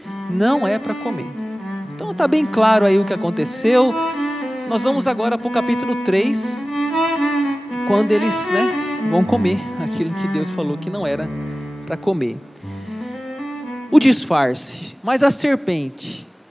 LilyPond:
\new Staff \with { instrumentName = "Cello" } { \time 6/8 \key g \major \tempo 4. = 78 << { g8 a16 b16 c'8 d'8 b8 a8 | g8 d16 e16 fis8 g4. | a8 b16 c'16 d'8 e'8 d'8 c'8 | b8 fis16 g16 a8 b4. |
\key d \major a8 b16 cis'16 d'8 e'8 d'8 cis'8 | b8 cis'16 d'16 e'8 fis'8 d'8 a8 | g,8 b8 a8 g8 fis8 e8 | d2~ d8 r8 |
\key g \major g,8 a16 b16 c'8 d'8 b8 a8 | } \\ { r2. | r2. | r2. | r2. |
r2. | r2. | r2. | d,4. r4. |
r2. | } >> }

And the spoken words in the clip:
não é para comer. Então está bem claro aí o que aconteceu. Nós vamos agora para o capítulo 3, quando eles né, vão comer aquilo que Deus falou que não era para comer. O disfarce, mas a serpente,